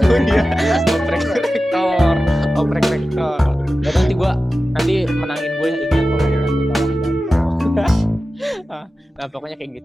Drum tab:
CC |-------|-------|-------|-------|
HH |xxxxxxx|xxxxxxx|xxxxxxx|xxxxxxx|
SD |---o---|---o---|---o-o-|-o-o---|
BD |oo-----|oo---o-|oo-----|oo---o-|

CC |x------|
HH |-------|
SD |-------|
BD |o------|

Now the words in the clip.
Iya. Oprek rektor. Oprek rektor. Ya nanti gua nanti menangin gue ya ingat tolong Oh, iya. banget nih tolong banget. Tolong. siap. Nah pokoknya kayak